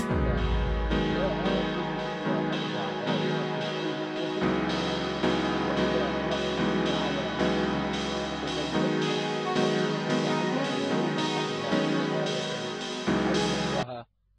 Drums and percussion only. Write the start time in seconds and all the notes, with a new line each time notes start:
0.37 open hi-hat
0.91 open hi-hat
1.45 open hi-hat
1.99 open hi-hat
2.52 open hi-hat
3.07 open hi-hat
3.61 open hi-hat
4.16 open hi-hat
4.69 open hi-hat
5.23 open hi-hat
5.77 open hi-hat
6.31 open hi-hat
6.86 open hi-hat
7.39 open hi-hat
7.93 open hi-hat
8.47 open hi-hat
9.02 open hi-hat
9.56 open hi-hat
10.10 open hi-hat
10.64 open hi-hat
11.18 open hi-hat
11.72 open hi-hat
12.26 open hi-hat
12.81 open hi-hat
13.34 open hi-hat